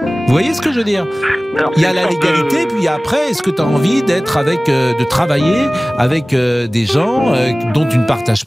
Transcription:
0.01 G2 D3 F3 A#3 C4 C5
0.06 F4
0.94 G4
1.52 E3 C4 D4 G4 A#4
3.35 G4
3.59 C3 G3 D4 D#4
3.64 A#3
4.24 A4
4.53 A#4
5.11 C5
5.37 F2 C3 G3 C4 D#5
5.42 D#4 A4
6.89 G4
7.17 A#2 F3 C4 D4 F4 A4
7.70 D#4
7.78 E4
8.09 F4

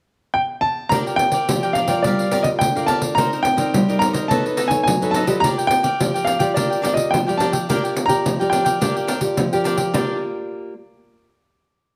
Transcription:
0.34 G5
0.61 A5
0.89 A#3 D4 F4 G4 A#4 D5 G5 A#5, pandeiro
1.07 A#4 D5 G5, pandeiro
1.16 G5, muted cavaquinho stroke, pandeiro
1.32 A#4 D5 G5, pandeiro
1.48 F3 F4 G4 D5, pandeiro
1.63 A#4 D5 G5, pandeiro
1.73 D4 A#4 F5, pandeiro
1.77 D5 G5
1.88 F4 A#4 D5 G5, pandeiro
2.02 G3 G4 A#4 D5, pandeiro
2.07 F5
2.19 A#4 D5 F5, pandeiro
2.31 F4 G4 A#4 D5 F5, pandeiro
2.43 D#5, muted cavaquinho stroke, pandeiro
2.59 D3 G5, pandeiro
2.76 F4 A#4 D5 F5, pandeiro
2.87 G4 A#4 D5 F5 A5, pandeiro
3.01 A#4 D5 F5, pandeiro
3.15 C4 D#4 A#4 D5 A#5, pandeiro
3.19 C5 D#5
3.33 A#4 C5 D#5, pandeiro
3.43 G5, muted cavaquinho stroke, pandeiro
3.57 D#4 A#4 C5 D5 D#5, pandeiro
3.73 G3, pandeiro
3.88 D#4 A#4 C5 D5 D#5, pandeiro
3.99 D#4 A#4 C5 D#5 A#5, pandeiro
4.13 A#4 C5 D#5, pandeiro
4.28 B3 D#4 A4 B4 C#5 D#5 A5, pandeiro
4.45 A4 B4 D#5, pandeiro
4.57 D#4 A4 B4 D#5, pandeiro
4.68 D#4 A4 C#5 G#5, muted cavaquinho stroke, pandeiro
4.83 F#3 G#5
4.87 pandeiro
5.02 D#4 A4 B4 C#5 D#5, pandeiro
5.11 D#4 A4 A5, pandeiro
5.15 B4 D#5
5.27 F4 G4 A4 B4 D5 D#5, pandeiro
5.40 A#3 D4 A#4 A#5, pandeiro
5.45 D5 G5
5.58 A#4 D5 G5, pandeiro
5.67 G5, muted cavaquinho stroke, pandeiro
5.83 A#4 D5 G5, pandeiro
6.00 F3 F4 G4 D5, pandeiro
6.14 A#4 D5 G5, pandeiro
6.25 D4 A#4 D5 F5 G5, pandeiro
6.39 F4 G4 A#4 D5 G5, pandeiro
6.54 A#3 D4 A#4 D5 G5, pandeiro
6.70 A#4 D5 G5, pandeiro
6.82 D4 F4 G4 A#4 D5 G5, pandeiro
6.94 D#5, muted cavaquinho stroke, pandeiro
7.11 F3 G5, pandeiro
7.27 F4 G4 A#4 D5 G5, pandeiro
7.37 D4 F4 G4 A#4 D5 G5 A5, pandeiro
7.52 A#4 D5 G5, pandeiro
7.69 A#3 D4 F4 G4 A#4 D5 G5, pandeiro
7.84 A#4 D5 G5, pandeiro
7.96 muted cavaquinho stroke, pandeiro
8.06 F4 G4 D5 G5 A#5, pandeiro
8.10 A#4
8.25 F3, pandeiro
8.39 F4 G4 A#4 D5 G5, pandeiro
8.50 D4 A#4 D5 G5, pandeiro
8.65 A#4 D5 G5, pandeiro
8.81 A#3 D4 F4 G4 A#4 D5 G5, pandeiro
8.96 A#4 D5 G5, pandeiro
9.07 D4 A#4 D5 G5, pandeiro
9.21 F4 G4 D5, muted cavaquinho stroke, pandeiro
9.37 F3, pandeiro
9.53 F4 G4 A#4 D5 G5, pandeiro
9.64 D4 A#4 D5 G5, pandeiro
9.77 A#4 D5 G5, pandeiro
9.93 A#3 D4 F4 G4 A#4 D5 G5, pandeiro

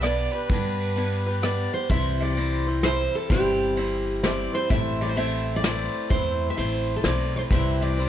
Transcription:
Already playing: B1
0.02 B3 D4 G4 B4 D5, cross-stick, ride
0.32 D4 G4 B4
0.50 G2 B3 D4 G4 B4, kick, ride
0.80 ride
0.96 B3 D4 G4 B4, ride
1.26 D4 G4 B4
1.42 B3 D4 G4 B4 D5, cross-stick, ride
1.74 C5
1.89 C2 C3 E3 G3 C4 E4 C5 E5, kick, ride
2.20 D5, ride
2.36 G3 C4 E4 C5, ride
2.67 G3 C4 E4 C5
2.83 G3 C4 E4 C5, snare, ride
3.15 A4
3.30 G1 C3 E3 G3 C4 E4 G4 C5, kick, ride
3.76 G3 C4 E4 C5, ride
4.23 G3 C4 E4 C5 D5, snare, ride
4.53 G3 C4 E4 C5
4.69 A1 A2 E3 A3 C4 E4 C5 E5, kick, ride
5.01 D5, ride
5.09 C5
5.16 A3 C4 E4 C5 E5, ride
5.56 D5
5.63 A3 C4 E4 C5, snare, ride
6.09 E2 A2 E3 A3 C4 E4 C5, kick, ride
6.50 E5
6.56 A1 A3 C4 E4 C5, ride
6.96 A4
7.04 B1 A3 C4 E4 C5 D5, snare, ride
7.36 C5
7.50 C2 C3 E3 G3 C4 E4 C5 E5, kick, ride
7.81 D5, ride
7.97 G3 C4 E4 C5, ride

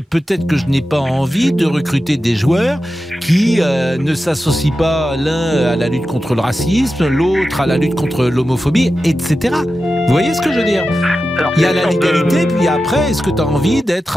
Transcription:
0.37 F2
1.42 F3 F4 A4
2.45 F2
3.46 F3 F4 A4
4.47 D2
5.51 F3 E4 A4
6.59 D2
7.66 F3 E4 A4
8.75 F2
9.13 C3
9.48 F4 A4
9.83 F4 A4 F5
10.17 F3
10.51 F4 A4 E5
10.87 F2 D5
11.23 C3
11.57 F4 A4
11.90 F4 A4 C5
12.25 F3
12.59 F4 A4
12.95 D2
13.29 A2
13.64 E4 A4

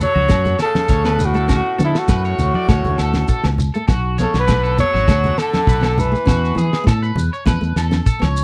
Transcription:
Already playing: A4
0.00 F#3 C#5, low conga, shekere
0.14 C#2 F#4, high conga
0.28 F#2 A3 F#4, kick, snare, low agogo, shekere
0.45 A3, low conga, shekere
0.59 A4, snare, low agogo, shekere
0.65 C#3
0.75 C#4, snare, high conga
0.88 D2 C#5, kick, snare, shekere
1.05 B3 B4, snare, low agogo, shekere
1.19 low conga, shekere
1.24 A2 F#4
1.34 A3 A4, shekere
1.48 C#4 F#4, kick, snare, low agogo, shekere
1.54 A2 F#4
1.78 D3 B3 A4, high conga, shekere
1.83 G#2 E4
1.95 A2 F#4, snare, shekere
2.08 F#2 A3 B4, kick, snare, low agogo, shekere
2.25 C#5, shekere
2.39 D2, low conga, shekere
2.55 D5, high conga
2.68 D2 A3 C#5, kick, snare, low agogo, shekere
2.85 D2 A3, low conga, shekere
2.98 D2 A4, snare, low agogo, shekere
3.13 C#4, snare, high conga
3.28 A4, kick, shekere
3.44 C#2 B3, muted clean electric guitar stroke, snare, low agogo, shekere
3.58 low conga, shekere
3.74 A3 A4, shekere
3.88 B1 F#4, muted steel-string acoustic guitar stroke, kick, snare, low agogo, shekere
4.18 C#3 B3 A4 C#5, high conga, shekere
4.34 B1 D3, snare, shekere
4.39 B4
4.47 A3 B4, kick, snare, low agogo, shekere
4.63 A4, shekere
4.78 F#3 B3 C#5, low conga, shekere
4.93 G#1 F#4, snare, high conga
5.07 D2 A3 F#4, kick, snare, low agogo, shekere
5.24 A3, low conga, shekere
5.38 D3 A4, snare, low agogo, shekere
5.53 C#4, snare, high conga
5.67 B1 B4, kick, shekere
5.81 B3 A4, snare, low agogo, shekere
5.98 E3 B4, low conga, shekere
6.12 A3, muted clean electric guitar stroke, shekere
6.25 E2 C#4 F#4, kick, snare, low agogo, shekere
6.45 shekere
6.55 E3 B3 G#4, high conga, shekere
6.73 snare, shekere
6.84 A2 A3 A4, kick, snare, low agogo
6.88 shekere
7.02 B4, shekere
7.16 E2, low conga, shekere
7.33 C#5, shekere
7.46 E2 A3 B4, kick, snare, high conga, low agogo, shekere
7.61 E2 A3, shekere
7.76 E2 A4, snare, low agogo, shekere
7.91 C#4, snare, high conga, shekere
8.06 A4, kick, shekere
8.19 C#2 B3 C#5, snare, high conga, low agogo, shekere
8.36 shekere

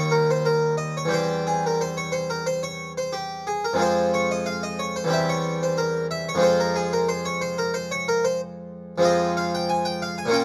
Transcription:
Already playing: D#2 G3 D#4 G4 C#5
0.11 A#4
0.30 C5
0.45 A#4
0.77 D#5
0.97 C#5
1.05 E2 G3 C4
1.11 G4 C5
1.47 G#4
1.66 A#4
1.81 C5
1.97 C#5
2.12 C5
2.30 A#4
2.46 C5
2.63 C#5
2.97 C5
3.13 G4
3.47 G#4
3.64 A#4
3.73 F2 G#3 C4
3.79 F4 C5
4.14 C#5
4.31 D#5
4.46 F5
4.63 D#5
4.79 C#5
4.96 C5
5.04 E2 G3 C4
5.10 G4 E5
5.29 C#5
5.63 C5
5.78 A#4
6.11 E5
6.29 C#5
6.35 F2 G#3 C4
6.40 F4 C5
6.60 A#4
6.76 G#4
6.93 A#4
7.09 C5
7.25 C#5
7.41 C5
7.58 A#4
7.74 C5
7.91 C#5
8.08 A#4
8.24 C5
8.98 F2 G#3 C4
9.02 F4 D#5
9.37 F5
9.55 G5
9.69 G#5
9.85 G5
10.02 F5
10.18 G#5
10.26 A#2 A#3
10.30 C#4 F4
10.34 G5

